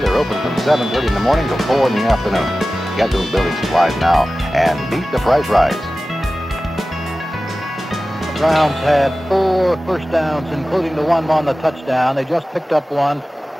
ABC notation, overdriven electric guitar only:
X:1
M:4/4
L:1/8
Q:1/4=111
K:E
V:1 name="Overdriven electric guitar" clef=bass
z [B,,F,A,D] [B,,F,A,D] z2 [B,,F,A,D] [B,,F,A,D] z | z [B,,F,A,D] [B,,F,A,D] z2 [B,,F,A,D] [B,,F,A,D] z | z8 | z8 |
z8 | z8 |]